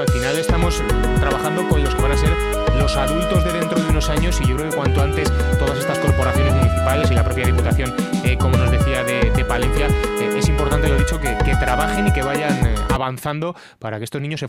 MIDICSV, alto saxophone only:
0, 0, Header, 1, 2, 480
1, 0, Start_track
1, 0, Key_signature, 5, "minor"
1, 0, Tempo, 545455
1, 67, Time_signature, 4, 2, 24, 8
1, 11407, End_track
2, 0, Start_track
2, 0, Title_t, "Alto saxophone"
2, 0, Program_c, 0, 65
2, 72, Note_on_c, 0, 71, 99
2, 438, Note_on_c, 0, 68, 92
2, 452, Note_off_c, 0, 71, 0
2, 793, Note_on_c, 0, 66, 102
2, 806, Note_off_c, 0, 68, 0
2, 1510, Note_off_c, 0, 66, 0
2, 1515, Note_on_c, 0, 66, 95
2, 1752, Note_on_c, 0, 68, 96
2, 1765, Note_off_c, 0, 66, 0
2, 1990, Note_off_c, 0, 68, 0
2, 1994, Note_on_c, 0, 68, 108
2, 2234, Note_on_c, 0, 75, 112
2, 2247, Note_off_c, 0, 68, 0
2, 3671, Note_off_c, 0, 75, 0
2, 4156, Note_on_c, 0, 71, 86
2, 4210, Note_off_c, 0, 71, 0
2, 4283, Note_on_c, 0, 67, 91
2, 4637, Note_on_c, 0, 71, 104
2, 4650, Note_off_c, 0, 67, 0
2, 5118, Note_on_c, 0, 73, 112
2, 5131, Note_off_c, 0, 71, 0
2, 5599, Note_on_c, 0, 74, 107
2, 5612, Note_off_c, 0, 73, 0
2, 5723, Note_on_c, 0, 76, 110
2, 5736, Note_off_c, 0, 74, 0
2, 6437, Note_off_c, 0, 76, 0
2, 7513, Note_on_c, 0, 74, 89
2, 7753, Note_on_c, 0, 73, 101
2, 7766, Note_off_c, 0, 74, 0
2, 8119, Note_on_c, 0, 71, 95
2, 8133, Note_off_c, 0, 73, 0
2, 8474, Note_on_c, 0, 68, 103
2, 8487, Note_off_c, 0, 71, 0
2, 9187, Note_off_c, 0, 68, 0
2, 9193, Note_on_c, 0, 68, 92
2, 9431, Note_on_c, 0, 71, 101
2, 9444, Note_off_c, 0, 68, 0
2, 9667, Note_off_c, 0, 71, 0
2, 9672, Note_on_c, 0, 71, 103
2, 9779, Note_off_c, 0, 71, 0
2, 9911, Note_on_c, 0, 78, 115
2, 11077, Note_off_c, 0, 78, 0
2, 11352, Note_on_c, 0, 71, 109
2, 11407, Note_off_c, 0, 71, 0
2, 11407, End_track
0, 0, End_of_file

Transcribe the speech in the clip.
Al final estamos trabajando con los que van a ser los adultos de dentro de unos años y yo creo que cuanto antes todas estas corporaciones municipales y la propia Diputación, eh, como nos decía, de, Palencia, eh, es importante, lo dicho, que, que trabajen y que vayan eh, avanzando para que estos niños se